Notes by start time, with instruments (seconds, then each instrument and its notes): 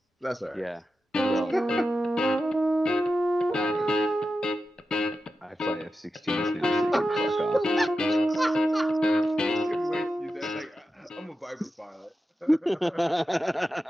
1.15 trombone C4, clean electric guitar D#4 G#4 C5
1.46 trombone C4
1.50 trombone A#3, muted clean electric guitar stroke
1.69 clean electric guitar D#4 G#4 C5
2.05 muted clean electric guitar stroke
2.17 trombone C4, clean electric guitar D#4 G#4 C5
2.38 trombone D#4, muted clean electric guitar stroke
2.52 trombone D#4, muted clean electric guitar stroke
2.86 clean electric guitar D#4 G#4 C5, trombone F4
3.06 muted clean electric guitar stroke
3.41 muted clean electric guitar stroke
3.50 clean electric guitar D#4, trombone A#4
3.54 trombone G#4, clean electric guitar G#4 C5
3.75 muted clean electric guitar stroke
3.88 clean electric guitar D#4 G#4 C5
4.22 muted clean electric guitar stroke
4.43 clean electric guitar D#4 G#4 C5
4.79 muted clean electric guitar stroke
4.91 clean electric guitar D#4 G#4 C5
5.12 muted clean electric guitar stroke
5.26 muted clean electric guitar stroke
5.60 clean electric guitar D#4 G#4 C5
5.81 muted clean electric guitar stroke
6.16 muted clean electric guitar stroke
6.28 clean electric guitar D#4 G#4 C5
6.49 muted clean electric guitar stroke
6.62 clean electric guitar D#4 G#4 C5, trombone F4
6.96 trombone G#4, muted clean electric guitar stroke
7.16 clean electric guitar D#4 G#4 C5
7.52 muted clean electric guitar stroke
7.64 clean electric guitar D#4 G#4 C5, trombone F4
7.86 trombone F4, muted clean electric guitar stroke
7.99 clean electric guitar D#4 G#4 C5, trombone D#4
8.34 trombone D#4, muted clean electric guitar stroke
8.55 clean electric guitar D#4 G#4 C5
8.89 muted clean electric guitar stroke
9.03 clean electric guitar D#4 G#4 C5
9.24 muted clean electric guitar stroke
9.38 clean electric guitar D#4 G#4 C5, trombone F4
9.73 muted clean electric guitar stroke
9.93 clean electric guitar D#4 G#4 C5
10.29 muted clean electric guitar stroke
10.42 clean electric guitar D#4 G#4 C5
10.63 muted clean electric guitar stroke
10.77 muted clean electric guitar stroke
11.10 clean electric guitar D#4 G#4 C5
11.32 muted clean electric guitar stroke
11.66 muted clean electric guitar stroke
11.80 clean electric guitar D#4 G#4 C5
12.02 muted clean electric guitar stroke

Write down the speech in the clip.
That's all right. Yeah. Well, I I fly F-16s now, so you can fuck off. Couldn't wait to use that. Like, I'm a Viper pilot. I'm a